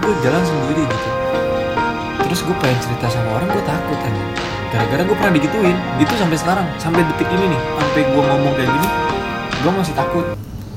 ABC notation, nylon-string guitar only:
X:1
M:4/4
L:1/8
Q:1/4=70
K:Ebmix
V:1 name="Nylon-string guitar"
[B,B]2 [Cc]2 [B,B] [G,G]2 [F,F]- | [F,F]3 z4 z | [B,B]2 [Cc]2 [B,B] [G,G]2 [F,F] |]